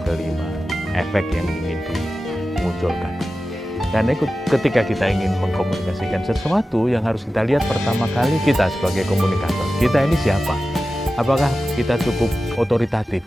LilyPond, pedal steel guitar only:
\new Staff \with { instrumentName = "Pedal steel guitar" } { \time 4/4 \key g \minor \tempo 4 = 95 r4 f''16 ees''16 d''16 cis''16 c''16 bes'16 g'8 g'8. r16 | r1 | r1 | r1 |
r1 | }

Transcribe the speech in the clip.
kelima efek yang ingin dimunculkan. Karena ketika kita ingin mengkomunikasikan sesuatu yang harus kita lihat pertama kali kita sebagai komunikator. Kita ini siapa? Apakah kita cukup otoritatif